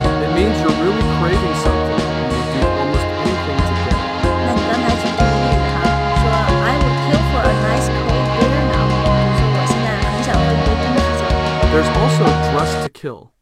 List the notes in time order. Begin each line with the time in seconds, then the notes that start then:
Already playing: F#5
0.04 D#2 D#3 A#3 C#4 D#4 F#4 A#4 C#5 D#5 C#6, kick, closed hi-hat
0.37 D#2 A#3 C#4 F#4, closed hi-hat
0.68 D#2 D#3 A#3 C#4 F#4, snare, closed hi-hat
1.01 D#2 A#3 C#4 F#4, kick, closed hi-hat
1.33 D#2 D#3 A#3 C#4 F#4, kick, closed hi-hat
1.65 D#2 D#4 F#4 A#4 C#5, kick, closed hi-hat
1.98 D#2 D#3 A#3 C#4 F#4, snare, closed hi-hat
2.30 D#2 A#3 C#4 F#4, open hi-hat
2.61 F2 C3 D#3 G#3 C4 D#4 F4 G#4 C5 F5 C6, kick, closed hi-hat
2.94 F2 D#3 G#3 C4 F4, kick, closed hi-hat
3.25 F2 D#3 G#3 C4 F4, snare, closed hi-hat
3.58 F2 D#3 G#3 C4 F4, kick, closed hi-hat
3.75 snare
3.91 F2 C3 D#3 G#3 C4 F4, kick, closed hi-hat
4.23 F2 D#4 F4 G#4 C5, kick, closed hi-hat
4.56 F2 D#3 G#3 C4 F4, snare
4.72 snare
4.87 F2 D#3 G#3 C4 F4, snare
5.05 snare
5.18 C#2 C#3 F3 G#3 C4 D#4 F4 G#4 C5 F5 C6, kick, crash
5.36 ride
5.52 C#2 G#3 C4 F4, kick, ride
5.69 ride
5.83 C#2 F3 G#3 C4 F4 G#4 F5, snare, ride
6.16 C#2 G#3 C4 F4, kick, ride
6.33 snare, ride
6.47 C#2 C#3 F3 G#3 C4 F4 C#5, kick, ride
6.65 ride
6.81 C#3 G#3 C4 F4, kick, ride
6.97 ride
7.13 C#2, snare, ride
7.44 C2 C3 D#3 G#3 A#3 C4 D#4 F#4 C5 D#5 C6, kick, open hi-hat, ride
7.61 ride
7.77 hi-hat pedal, ride
8.09 C2 G#3 C4 F#4, kick, ride
8.25 ride
8.40 C2 D#3 G#3 A#3 C4 D#4 F#4 C5, snare, ride
8.73 C2 G#3 C4 F#4, kick, ride
8.90 snare, ride
9.04 C2 C3 D#3 G#3 C4 F#4 D#5, kick, ride
9.37 C3 G#3 C4 F#4, kick, ride
9.55 ride
9.70 C2, snare, ride
9.86 ride
10.02 C#2, kick, open hi-hat, ride
10.18 ride
10.32 D#2 D#3 F#3 A#3 C#4 F#4 A#4 F5 C#6, kick, hi-hat pedal, ride
10.50 ride
10.66 D#2 A#3 C#4 F#4, kick, ride
10.83 ride
10.96 D#2 D#3 A#3 F#4 C#5, snare, ride
11.00 C#4 F#4
11.14 ride
11.30 D#2 A#3 C#4 F#4, kick, ride
11.46 snare, ride
11.61 D#2 D#3 A#3 C#4 F#4 D#5, kick, ride
11.94 D#3 A#3 C#4 F#4, kick, ride
12.11 ride
12.25 D#2 A#4 F#5, snare, ride
12.43 ride
12.59 D#2, open hi-hat, ride
12.75 ride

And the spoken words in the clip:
it means you're really craving something and would do almost anything to get it. 那你刚才举这个例子哈，说 I would kill for a nice cold beer now，就是说我现在很想喝一杯冰啤酒。There's also dress to kill.